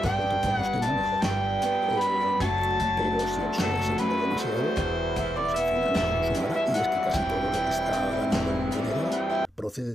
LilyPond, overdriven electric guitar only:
\new Staff \with { instrumentName = "Overdriven electric guitar" } { \clef bass \time 6/8 \key g \major \tempo 4. = 51 g,8 g8 d'8 g8 b8 g8 | fis8 fis8 d'8 fis8 a8 fis8 | e,8 e8 b8 e8 g8 e8 | e8 e8 c'8 e8 g8 e8 | }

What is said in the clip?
pues cuantos menos tenga mejor. Eh, pero si el PSOE se hunde demasiado, pues al final no sumará. Y es que casi todo lo que está ganando el BNG procede